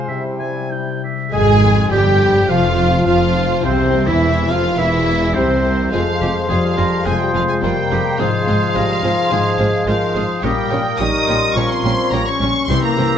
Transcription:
Already playing: C4 F4 G#4 C5
0.08 C3 G3 E4 E5 G5
0.39 G3 G#5
0.71 E4 G5
1.03 G4 E5
1.32 G#1 F2 G#2 G#3 G#4 G#5
1.63 C4
1.90 G1 G2 G3 F4 G4 G5
2.21 C5
2.48 F1 F2 C3 F3 F4 F5
2.79 C4
3.07 F1 F2 F3 F4 F5
3.36 C5
3.64 C2 E2 C3 C4 C5
3.94 A#3
4.07 E1 E2 E3 E4 E5
4.23 G4
4.49 F1 F2 F3 F4 A#4 F5
4.78 E1 E2 E3 E4 E5
5.07 A#3
5.34 C2 C3 C4 G4 C5
5.65 A#4
5.91 F1 F2 F3 G#3 C4 F4 G#4 C5 F5 C6
6.21 F1 F2 G#3 C4 F4 G4 G#4 C5
6.48 F1 F2 F3 G3 C4 F4 G#4 C5 F5
6.77 F1 F2 C4 F4 G#4 A#4 C5
7.05 F1 F2 C3 F3 G#3 C4 F4 G#4 C5 G#5
7.20 G3 G5
7.33 F1 F2 F3 G#3 C4 F4 G#4 C5 F5
7.48 G#3 G#5
7.61 F1 F2 G3 C4 F4 G#4 C5 G5 A#5
7.65 A#3
7.90 F1 F2 C4 F4 G4 G#4 C5
8.18 G#1 G#2 F3 G#3 C4 F4 G#4 C5 F5 C6
8.46 G#1 G#2 G#3 C4 F4 G#4 C5
8.75 G#1 G#2 G3 C4 F4 G#4 A#4 C5
9.02 G#1 G#2 F3 C4 F4 G#4 C5
9.29 G#1 G#2 G#3 C4 F4 G#4 C5
9.57 G#1 G#2 G#3 C4 F4 G#4 C5
9.86 G#1 G#2 F3 C4 F4 G#4 A#4 C5 F5 C6
10.14 G#1 G#2 C4 F4 G#4 C5
10.42 A#1 A#2 G3 A#3 C#4 G4 A#4 C#5 G5 D#6
10.70 A#1 A#2 G3 C#4 G4 A#4 C#5
10.97 A#1 A#2 G3 C#4 D#4 G4 A#4 C#5 C#6 D#6
11.27 A#1 A#2 G3 C#4 G4 C#5 C6
11.54 A#1 A#2 F3 G3 C#4 G4 C#5 A#5 C#6
11.70 C4 C6
11.83 A#1 A#2 G3 C#4 G4 C#5
12.12 A#1 A#2 G3 A#3 C#4 G4 C#5 A#5 C#6
12.27 C#4 C#6
12.39 A#1 A#2 G3 C#4 G4 C#5
12.68 C2 C3 E3 G3 C4 E4 G4 C5 C6 E6
12.83 A#3 A#5
12.97 C2 C3 G3 C4 E4 G4 C5

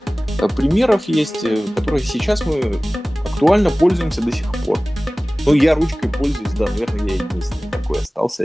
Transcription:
0.07 G#4, kick, closed hi-hat
0.18 G#1 D#4, closed hi-hat
0.28 G#1 G#3, open hi-hat
0.39 B3, cross-stick
0.49 kick, closed hi-hat
0.60 G#1 G#4, closed hi-hat
0.71 G#1 D#4, kick, open hi-hat
0.82 G#3, closed hi-hat
0.92 B3, cross-stick, closed hi-hat, swell
1.03 closed hi-hat
1.13 G#3, open hi-hat
1.24 closed hi-hat
1.34 G#4, closed hi-hat
1.45 A#3, cross-stick, closed hi-hat
1.56 open hi-hat
1.67 G#3, closed hi-hat
1.77 G#3, kick, closed hi-hat
1.88 G#1 B3, cross-stick, closed hi-hat
1.98 G#1, open hi-hat
2.09 G#4, closed hi-hat
2.20 D#4, kick, closed hi-hat
2.31 G#1 G#3, closed hi-hat
2.41 G#1 B3, cross-stick, open hi-hat
2.52 closed hi-hat
2.62 G#4, kick, closed hi-hat
2.73 G#1 D#4, closed hi-hat
2.83 G#1 G#3, open hi-hat
2.94 B3, cross-stick, closed hi-hat
3.05 kick, closed hi-hat
3.16 G#1 G#4, closed hi-hat
3.26 G#1 D#4, open hi-hat
3.37 G#3, closed hi-hat
3.47 B3, kick, cross-stick, closed hi-hat
3.58 G#1, closed hi-hat
3.69 G#1 G#4, open hi-hat
3.79 D#4, closed hi-hat
3.90 G#3, kick, closed hi-hat
4.01 G#1 B3, cross-stick, closed hi-hat
4.11 G#1, kick, open hi-hat
4.22 G#4, closed hi-hat
4.32 D#4, kick, closed hi-hat
4.43 G#1 G#3, closed hi-hat
4.54 G#1 B3, cross-stick, open hi-hat
4.65 closed hi-hat
4.75 G#4, kick, closed hi-hat
4.86 G#1 D#4, closed hi-hat
4.96 G#1 G#3, open hi-hat
5.07 B3, cross-stick, closed hi-hat
5.18 kick, closed hi-hat
5.28 G#1 G#4, closed hi-hat
5.39 G#1 D#4, open hi-hat
5.50 G#3, closed hi-hat
5.60 B3, kick, cross-stick, closed hi-hat
5.71 G#1, closed hi-hat
5.81 G#1 G#4, open hi-hat
5.92 D#4, closed hi-hat
6.03 G#3, kick, closed hi-hat
6.14 G#1 B3, cross-stick, closed hi-hat
6.24 G#1, open hi-hat
6.35 G#4, closed hi-hat
6.45 D#4, kick, closed hi-hat
6.56 G#1 G#3, closed hi-hat
6.66 G#1 B3, cross-stick, open hi-hat
6.77 closed hi-hat
6.88 G#4, kick, closed hi-hat
6.99 G#1 D#4, closed hi-hat
7.09 G#1 G#3, open hi-hat
7.20 B3, cross-stick, closed hi-hat
7.30 kick, closed hi-hat
7.41 G#1 G#4, closed hi-hat
7.52 G#1 D#4, kick, open hi-hat
7.62 G#3, closed hi-hat
7.73 B3, kick, cross-stick, closed hi-hat
7.84 G#1, closed hi-hat
7.94 G#1 G#4, open hi-hat

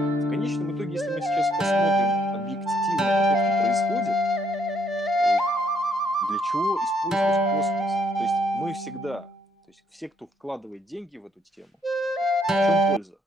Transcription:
Already playing: D3 A3 D4 F4 A4
0.94 C5
1.01 D5
1.07 C5
1.20 G5
1.25 F5
1.52 A5
1.60 G3 G5
2.66 A5
2.98 G3 G5
3.34 F5
4.04 F5
4.37 D5
4.44 F5
4.54 D5
4.59 F5
4.68 D5
4.75 F5
4.87 D5
5.07 F5
5.39 C6
5.47 D6
5.56 C6
5.67 D6
5.75 C6
5.83 D6
5.91 C6
5.99 D6
6.05 C6
6.14 D6
6.23 C6
6.28 D6
6.39 C6
6.76 A5
7.11 G3 G5
7.45 F5
7.80 G5
8.14 G5
11.83 C5
12.16 F5
12.43 A5
12.49 G3 G5

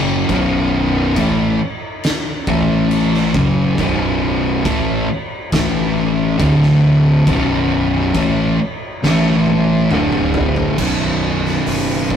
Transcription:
Already playing: F#1 F#2 C#3 F#3
0.29 B0 B1 F#2 B2, kick, crash
1.16 A1 A2 E3 A3, kick, crash
2.03 snare, crash
2.47 A1 A2 E3 A3, kick
2.91 crash
3.14 snare
3.34 F#1 F#2 C#3 F#3, kick
3.78 B0 B1 F#2 B2, kick, crash
4.65 A1 A2 E3 A3, kick, crash
5.52 A1 A2 E3 A3, kick, snare, crash
6.39 D1 D2 A2 D3, kick, crash
6.63 snare
7.27 B0 B1 F#2 B2, kick, crash
8.15 A1 A2 E3 A3, kick, crash
9.03 A1 A2 E3 A3, snare
9.46 high tom
9.91 D1 D2 A2 D3, mid tom
10.12 mid tom
10.34 floor tom
10.56 floor tom
10.78 B0 B1 F#2 B2, kick, crash
11.46 snare
11.67 F#1, open hi-hat
12.10 kick

